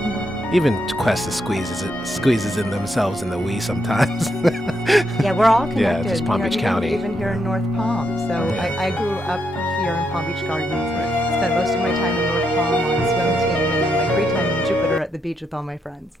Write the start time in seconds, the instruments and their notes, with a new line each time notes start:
Already playing: grand piano B1 F#2 D4 F#4, cello G#3, violin F#5
0.14 grand piano F#2
0.43 grand piano D4, violin A#5
0.71 grand piano F#4
0.99 grand piano B1, cello F3, violin G#5
1.28 grand piano B2
1.57 grand piano C#4, violin D#5
1.86 grand piano F4
2.15 grand piano B1
2.45 grand piano B2
2.76 grand piano C#4, violin F5
3.08 grand piano F4
3.38 grand piano A#1, cello F#3, violin F#5
3.71 grand piano A#2
4.02 grand piano C#4
4.33 grand piano F#4
4.64 grand piano A#1
4.96 grand piano A#2
5.26 grand piano C#4
5.58 grand piano F#4
5.89 grand piano A#1
6.21 grand piano A#2
6.51 grand piano C#4
6.83 grand piano F#4
7.14 grand piano A#1
7.45 grand piano A#2
7.76 grand piano C#4, violin F5
8.08 grand piano F#4
8.37 grand piano F#2, violin F#5
8.68 grand piano C#3
8.97 grand piano C#4, violin G#5
9.27 grand piano F#4
9.54 grand piano F#2, violin A#5
9.84 grand piano C#3, violin G#5
10.13 grand piano C#4, violin F#5
10.42 grand piano F#4
10.71 grand piano D#2, cello A#4, violin F5
11.00 grand piano A#2
11.28 grand piano D#4
11.57 grand piano F#4
11.86 grand piano D#2, violin D#5
12.14 grand piano A#2
12.43 grand piano D#4, violin F5
12.71 grand piano F#4, violin F#5
12.98 grand piano B1, violin F5
13.25 grand piano F#2
13.52 grand piano D#4, violin D#5
13.80 grand piano F#4, violin F5
14.07 grand piano B1, violin C#5
14.35 grand piano F#2, violin D#5
14.62 grand piano D#4, violin C#5
14.90 grand piano F#4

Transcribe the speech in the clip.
Mm even Quest squeezes it, squeezes in themselves in the we sometimes. yeah, we're all connected. Yeah, just Palm you know, Beach even, County. Even here yeah. in North Palm. So yeah, I, I grew up here in Palm Beach Gardens. Right. Spent most of my time in North Palm on swim team, and then my free time in Jupiter at the beach with all my friends.